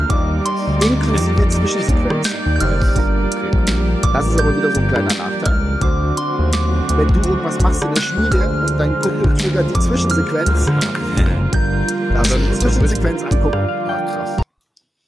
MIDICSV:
0, 0, Header, 1, 6, 480
1, 0, Start_track
1, 0, Key_signature, -2, "minor"
1, 0, Tempo, 714286
1, 69, Time_signature, 4, 2, 24, 8
1, 9694, End_track
2, 0, Start_track
2, 0, Title_t, "Synth bell"
2, 0, Program_c, 0, 98
2, 0, Note_on_c, 0, 89, 97
2, 66, Note_on_c, 0, 86, 89
2, 76, Note_off_c, 0, 89, 0
2, 160, Note_off_c, 0, 86, 0
2, 305, Note_on_c, 0, 84, 80
2, 548, Note_on_c, 0, 86, 93
2, 554, Note_off_c, 0, 84, 0
2, 1512, Note_on_c, 0, 91, 91
2, 1537, Note_off_c, 0, 86, 0
2, 1710, Note_off_c, 0, 91, 0
2, 1718, Note_on_c, 0, 91, 75
2, 1751, Note_on_c, 0, 89, 95
2, 1754, Note_off_c, 0, 91, 0
2, 2711, Note_on_c, 0, 86, 83
2, 2739, Note_off_c, 0, 89, 0
2, 2949, Note_on_c, 0, 91, 101
2, 2957, Note_off_c, 0, 86, 0
2, 3669, Note_on_c, 0, 89, 91
2, 3691, Note_off_c, 0, 91, 0
2, 3893, Note_off_c, 0, 89, 0
2, 3910, Note_on_c, 0, 86, 84
2, 4150, Note_on_c, 0, 84, 76
2, 4157, Note_off_c, 0, 86, 0
2, 4390, Note_on_c, 0, 86, 86
2, 4397, Note_off_c, 0, 84, 0
2, 5356, Note_on_c, 0, 90, 93
2, 5378, Note_off_c, 0, 86, 0
2, 5587, Note_on_c, 0, 89, 87
2, 5600, Note_off_c, 0, 90, 0
2, 6281, Note_off_c, 0, 89, 0
2, 6552, Note_on_c, 0, 86, 82
2, 6794, Note_on_c, 0, 89, 101
2, 6798, Note_off_c, 0, 86, 0
2, 7755, Note_on_c, 0, 91, 95
2, 7780, Note_off_c, 0, 89, 0
2, 9165, Note_off_c, 0, 91, 0
2, 9670, Note_on_c, 0, 82, 79
2, 9694, Note_off_c, 0, 82, 0
2, 9694, End_track
3, 0, Start_track
3, 0, Title_t, "Synth keys"
3, 0, Program_c, 1, 88
3, 0, Control_c, 1, 64, 127
3, 61, Note_on_c, 1, 55, 66
3, 69, Note_on_c, 1, 63, 61
3, 76, Note_on_c, 1, 65, 48
3, 78, Control_c, 1, 64, 0
3, 84, Note_on_c, 1, 74, 70
3, 120, Note_on_c, 1, 67, 58
3, 123, Note_off_c, 1, 65, 0
3, 192, Control_c, 1, 64, 127
3, 1718, Note_off_c, 1, 55, 0
3, 1722, Note_off_c, 1, 63, 0
3, 1730, Note_off_c, 1, 74, 0
3, 1747, Note_on_c, 1, 51, 54
3, 1748, Note_off_c, 1, 67, 0
3, 1753, Note_on_c, 1, 63, 48
3, 1756, Note_on_c, 1, 67, 48
3, 1762, Note_on_c, 1, 72, 58
3, 1981, Note_on_c, 1, 55, 69
3, 1988, Note_off_c, 1, 51, 0
3, 1989, Note_on_c, 1, 62, 59
3, 1991, Note_off_c, 1, 63, 0
3, 1993, Note_off_c, 1, 67, 0
3, 1995, Note_off_c, 1, 72, 0
3, 1998, Control_c, 1, 64, 0
3, 1998, Note_on_c, 1, 65, 59
3, 2006, Note_on_c, 1, 70, 69
3, 2102, Control_c, 1, 64, 127
3, 3878, Note_off_c, 1, 55, 0
3, 3882, Note_off_c, 1, 62, 0
3, 3887, Note_off_c, 1, 65, 0
3, 3891, Note_off_c, 1, 70, 0
3, 3900, Note_on_c, 1, 50, 64
3, 3909, Note_on_c, 1, 62, 57
3, 3916, Control_c, 1, 64, 0
3, 3918, Note_on_c, 1, 66, 62
3, 3924, Note_on_c, 1, 72, 68
3, 4019, Control_c, 1, 64, 127
3, 5558, Note_off_c, 1, 50, 0
3, 5562, Note_off_c, 1, 62, 0
3, 5567, Note_off_c, 1, 66, 0
3, 5570, Note_off_c, 1, 72, 0
3, 5581, Note_on_c, 1, 50, 70
3, 5588, Note_on_c, 1, 62, 59
3, 5596, Note_on_c, 1, 68, 60
3, 5598, Control_c, 1, 64, 0
3, 5605, Note_on_c, 1, 71, 59
3, 5648, Note_off_c, 1, 71, 0
3, 5648, Note_on_c, 1, 72, 77
3, 5715, Control_c, 1, 64, 127
3, 7478, Note_off_c, 1, 50, 0
3, 7482, Note_off_c, 1, 62, 0
3, 7485, Note_off_c, 1, 68, 0
3, 7512, Note_off_c, 1, 72, 0
3, 7744, Note_on_c, 1, 55, 65
3, 7751, Note_on_c, 1, 62, 59
3, 7758, Control_c, 1, 64, 0
3, 7758, Note_on_c, 1, 65, 61
3, 7766, Note_on_c, 1, 70, 69
3, 7865, Control_c, 1, 64, 127
3, 8951, Note_on_c, 1, 74, 72
3, 9080, Note_off_c, 1, 74, 0
3, 9092, Note_on_c, 1, 77, 67
3, 9184, Note_off_c, 1, 77, 0
3, 9196, Note_on_c, 1, 77, 70
3, 9323, Note_off_c, 1, 77, 0
3, 9334, Note_on_c, 1, 79, 74
3, 9640, Note_off_c, 1, 55, 0
3, 9643, Note_off_c, 1, 62, 0
3, 9647, Note_off_c, 1, 65, 0
3, 9648, Note_off_c, 1, 79, 0
3, 9651, Note_off_c, 1, 70, 0
3, 9660, Note_on_c, 1, 55, 58
3, 9669, Note_on_c, 1, 65, 57
3, 9677, Control_c, 1, 64, 0
3, 9694, Note_off_c, 1, 55, 0
3, 9694, Note_off_c, 1, 65, 0
3, 9694, End_track
4, 0, Start_track
4, 0, Title_t, "String section"
4, 0, Program_c, 2, 48
4, 0, Note_on_c, 2, 58, 76
4, 70, Note_on_c, 2, 63, 81
4, 70, Note_on_c, 2, 67, 87
4, 70, Note_on_c, 2, 74, 75
4, 71, Note_on_c, 2, 55, 73
4, 1971, Note_off_c, 2, 63, 0
4, 1971, Note_off_c, 2, 67, 0
4, 1989, Note_on_c, 2, 53, 78
4, 1991, Note_on_c, 2, 67, 91
4, 3883, Note_off_c, 2, 55, 0
4, 3883, Note_off_c, 2, 58, 0
4, 3883, Note_off_c, 2, 74, 0
4, 3890, Note_off_c, 2, 53, 0
4, 3891, Note_off_c, 2, 67, 0
4, 3910, Note_on_c, 2, 50, 79
4, 3910, Note_on_c, 2, 54, 79
4, 3912, Note_on_c, 2, 57, 76
4, 3912, Note_on_c, 2, 60, 77
4, 3912, Note_on_c, 2, 66, 89
4, 5573, Note_off_c, 2, 54, 0
4, 5574, Note_off_c, 2, 57, 0
4, 5574, Note_off_c, 2, 60, 0
4, 5574, Note_off_c, 2, 66, 0
4, 5588, Note_on_c, 2, 56, 70
4, 5588, Note_on_c, 2, 58, 72
4, 5588, Note_on_c, 2, 65, 86
4, 5589, Note_on_c, 2, 53, 73
4, 7727, Note_off_c, 2, 56, 0
4, 7754, Note_on_c, 2, 55, 76
4, 9642, Note_off_c, 2, 53, 0
4, 9642, Note_off_c, 2, 58, 0
4, 9642, Note_off_c, 2, 65, 0
4, 9643, Note_off_c, 2, 50, 0
4, 9652, Note_off_c, 2, 55, 0
4, 9666, Note_on_c, 2, 58, 72
4, 9667, Note_on_c, 2, 53, 76
4, 9668, Note_on_c, 2, 65, 85
4, 9669, Note_on_c, 2, 55, 73
4, 9694, Note_off_c, 2, 53, 0
4, 9694, Note_off_c, 2, 55, 0
4, 9694, Note_off_c, 2, 58, 0
4, 9694, Note_off_c, 2, 65, 0
4, 9694, End_track
5, 0, Start_track
5, 0, Title_t, "Analog synth bass"
5, 0, Program_c, 3, 38
5, 67, Note_on_c, 3, 39, 108
5, 268, Note_off_c, 3, 39, 0
5, 449, Note_on_c, 3, 38, 87
5, 791, Note_on_c, 3, 41, 94
5, 801, Note_off_c, 3, 38, 0
5, 1107, Note_off_c, 3, 41, 0
5, 1265, Note_on_c, 3, 39, 93
5, 1383, Note_off_c, 3, 39, 0
5, 1410, Note_on_c, 3, 51, 96
5, 1493, Note_off_c, 3, 51, 0
5, 1651, Note_on_c, 3, 39, 90
5, 1734, Note_off_c, 3, 39, 0
5, 1752, Note_on_c, 3, 30, 97
5, 1951, Note_off_c, 3, 30, 0
5, 1989, Note_on_c, 3, 31, 103
5, 2190, Note_off_c, 3, 31, 0
5, 2372, Note_on_c, 3, 34, 92
5, 2655, Note_off_c, 3, 34, 0
5, 2713, Note_on_c, 3, 33, 91
5, 3028, Note_off_c, 3, 33, 0
5, 3193, Note_on_c, 3, 31, 95
5, 3308, Note_off_c, 3, 31, 0
5, 3331, Note_on_c, 3, 43, 93
5, 3414, Note_off_c, 3, 43, 0
5, 3671, Note_on_c, 3, 37, 86
5, 3871, Note_off_c, 3, 37, 0
5, 3909, Note_on_c, 3, 38, 103
5, 4110, Note_off_c, 3, 38, 0
5, 4291, Note_on_c, 3, 39, 88
5, 4574, Note_off_c, 3, 39, 0
5, 4632, Note_on_c, 3, 38, 88
5, 4947, Note_off_c, 3, 38, 0
5, 5107, Note_on_c, 3, 38, 90
5, 5224, Note_off_c, 3, 38, 0
5, 5250, Note_on_c, 3, 50, 95
5, 5333, Note_off_c, 3, 50, 0
5, 5489, Note_on_c, 3, 38, 87
5, 5573, Note_off_c, 3, 38, 0
5, 5591, Note_on_c, 3, 38, 97
5, 5991, Note_off_c, 3, 38, 0
5, 6212, Note_on_c, 3, 38, 93
5, 6495, Note_off_c, 3, 38, 0
5, 6553, Note_on_c, 3, 41, 90
5, 6868, Note_off_c, 3, 41, 0
5, 7031, Note_on_c, 3, 38, 97
5, 7146, Note_off_c, 3, 38, 0
5, 7168, Note_on_c, 3, 50, 102
5, 7252, Note_off_c, 3, 50, 0
5, 7510, Note_on_c, 3, 30, 101
5, 7710, Note_off_c, 3, 30, 0
5, 7748, Note_on_c, 3, 31, 104
5, 7949, Note_off_c, 3, 31, 0
5, 8128, Note_on_c, 3, 31, 83
5, 8413, Note_off_c, 3, 31, 0
5, 8470, Note_on_c, 3, 33, 98
5, 8786, Note_off_c, 3, 33, 0
5, 8946, Note_on_c, 3, 31, 97
5, 9064, Note_off_c, 3, 31, 0
5, 9090, Note_on_c, 3, 43, 99
5, 9174, Note_off_c, 3, 43, 0
5, 9669, Note_on_c, 3, 31, 97
5, 9694, Note_off_c, 3, 31, 0
5, 9694, End_track
6, 0, Start_track
6, 0, Title_t, "Drums"
6, 67, Note_on_c, 9, 36, 123
6, 67, Note_on_c, 9, 42, 67
6, 134, Note_off_c, 9, 36, 0
6, 134, Note_off_c, 9, 42, 0
6, 306, Note_on_c, 9, 42, 66
6, 374, Note_off_c, 9, 42, 0
6, 546, Note_on_c, 9, 42, 75
6, 551, Note_on_c, 9, 38, 121
6, 613, Note_off_c, 9, 42, 0
6, 618, Note_off_c, 9, 38, 0
6, 791, Note_on_c, 9, 42, 71
6, 858, Note_off_c, 9, 42, 0
6, 925, Note_on_c, 9, 36, 92
6, 992, Note_off_c, 9, 36, 0
6, 1023, Note_on_c, 9, 42, 62
6, 1090, Note_off_c, 9, 42, 0
6, 1265, Note_on_c, 9, 36, 86
6, 1270, Note_on_c, 9, 42, 63
6, 1332, Note_off_c, 9, 36, 0
6, 1337, Note_off_c, 9, 42, 0
6, 1413, Note_on_c, 9, 37, 96
6, 1480, Note_off_c, 9, 37, 0
6, 1507, Note_on_c, 9, 42, 66
6, 1512, Note_on_c, 9, 38, 123
6, 1575, Note_off_c, 9, 42, 0
6, 1579, Note_off_c, 9, 38, 0
6, 1750, Note_on_c, 9, 42, 68
6, 1817, Note_off_c, 9, 42, 0
6, 1893, Note_on_c, 9, 36, 95
6, 1960, Note_off_c, 9, 36, 0
6, 1987, Note_on_c, 9, 36, 115
6, 1988, Note_on_c, 9, 42, 65
6, 2054, Note_off_c, 9, 36, 0
6, 2056, Note_off_c, 9, 42, 0
6, 2229, Note_on_c, 9, 42, 65
6, 2296, Note_off_c, 9, 42, 0
6, 2371, Note_on_c, 9, 36, 94
6, 2438, Note_off_c, 9, 36, 0
6, 2465, Note_on_c, 9, 42, 76
6, 2470, Note_on_c, 9, 38, 115
6, 2532, Note_off_c, 9, 42, 0
6, 2537, Note_off_c, 9, 38, 0
6, 2709, Note_on_c, 9, 42, 76
6, 2711, Note_on_c, 9, 36, 98
6, 2777, Note_off_c, 9, 42, 0
6, 2778, Note_off_c, 9, 36, 0
6, 2943, Note_on_c, 9, 42, 61
6, 3010, Note_off_c, 9, 42, 0
6, 3191, Note_on_c, 9, 42, 63
6, 3258, Note_off_c, 9, 42, 0
6, 3332, Note_on_c, 9, 37, 95
6, 3399, Note_off_c, 9, 37, 0
6, 3424, Note_on_c, 9, 42, 63
6, 3429, Note_on_c, 9, 38, 115
6, 3491, Note_off_c, 9, 42, 0
6, 3496, Note_off_c, 9, 38, 0
6, 3666, Note_on_c, 9, 42, 65
6, 3669, Note_on_c, 9, 36, 99
6, 3733, Note_off_c, 9, 42, 0
6, 3736, Note_off_c, 9, 36, 0
6, 3907, Note_on_c, 9, 42, 67
6, 3908, Note_on_c, 9, 36, 123
6, 3974, Note_off_c, 9, 42, 0
6, 3975, Note_off_c, 9, 36, 0
6, 4148, Note_on_c, 9, 42, 64
6, 4215, Note_off_c, 9, 42, 0
6, 4386, Note_on_c, 9, 42, 72
6, 4391, Note_on_c, 9, 38, 114
6, 4453, Note_off_c, 9, 42, 0
6, 4458, Note_off_c, 9, 38, 0
6, 4631, Note_on_c, 9, 42, 74
6, 4698, Note_off_c, 9, 42, 0
6, 4765, Note_on_c, 9, 36, 97
6, 4832, Note_off_c, 9, 36, 0
6, 4862, Note_on_c, 9, 42, 64
6, 4929, Note_off_c, 9, 42, 0
6, 5105, Note_on_c, 9, 36, 93
6, 5109, Note_on_c, 9, 42, 63
6, 5172, Note_off_c, 9, 36, 0
6, 5176, Note_off_c, 9, 42, 0
6, 5254, Note_on_c, 9, 37, 98
6, 5321, Note_off_c, 9, 37, 0
6, 5346, Note_on_c, 9, 42, 63
6, 5351, Note_on_c, 9, 38, 120
6, 5413, Note_off_c, 9, 42, 0
6, 5418, Note_off_c, 9, 38, 0
6, 5589, Note_on_c, 9, 36, 107
6, 5591, Note_on_c, 9, 42, 69
6, 5656, Note_off_c, 9, 36, 0
6, 5658, Note_off_c, 9, 42, 0
6, 5831, Note_on_c, 9, 42, 67
6, 5898, Note_off_c, 9, 42, 0
6, 6069, Note_on_c, 9, 42, 67
6, 6136, Note_off_c, 9, 42, 0
6, 6211, Note_on_c, 9, 36, 97
6, 6278, Note_off_c, 9, 36, 0
6, 6309, Note_on_c, 9, 42, 70
6, 6314, Note_on_c, 9, 38, 121
6, 6376, Note_off_c, 9, 42, 0
6, 6381, Note_off_c, 9, 38, 0
6, 6551, Note_on_c, 9, 36, 91
6, 6552, Note_on_c, 9, 42, 75
6, 6618, Note_off_c, 9, 36, 0
6, 6620, Note_off_c, 9, 42, 0
6, 6785, Note_on_c, 9, 42, 61
6, 6852, Note_off_c, 9, 42, 0
6, 7032, Note_on_c, 9, 42, 67
6, 7099, Note_off_c, 9, 42, 0
6, 7173, Note_on_c, 9, 37, 98
6, 7240, Note_off_c, 9, 37, 0
6, 7266, Note_on_c, 9, 42, 63
6, 7271, Note_on_c, 9, 38, 120
6, 7333, Note_off_c, 9, 42, 0
6, 7338, Note_off_c, 9, 38, 0
6, 7509, Note_on_c, 9, 36, 99
6, 7509, Note_on_c, 9, 42, 64
6, 7576, Note_off_c, 9, 36, 0
6, 7577, Note_off_c, 9, 42, 0
6, 7747, Note_on_c, 9, 36, 118
6, 7748, Note_on_c, 9, 42, 66
6, 7814, Note_off_c, 9, 36, 0
6, 7815, Note_off_c, 9, 42, 0
6, 7987, Note_on_c, 9, 42, 68
6, 8054, Note_off_c, 9, 42, 0
6, 8226, Note_on_c, 9, 42, 70
6, 8230, Note_on_c, 9, 38, 119
6, 8293, Note_off_c, 9, 42, 0
6, 8297, Note_off_c, 9, 38, 0
6, 8470, Note_on_c, 9, 42, 75
6, 8538, Note_off_c, 9, 42, 0
6, 8605, Note_on_c, 9, 36, 92
6, 8672, Note_off_c, 9, 36, 0
6, 8704, Note_on_c, 9, 42, 63
6, 8771, Note_off_c, 9, 42, 0
6, 8945, Note_on_c, 9, 36, 89
6, 8950, Note_on_c, 9, 42, 63
6, 9012, Note_off_c, 9, 36, 0
6, 9018, Note_off_c, 9, 42, 0
6, 9092, Note_on_c, 9, 37, 92
6, 9159, Note_off_c, 9, 37, 0
6, 9666, Note_on_c, 9, 36, 107
6, 9694, Note_off_c, 9, 36, 0
6, 9694, End_track
0, 0, End_of_file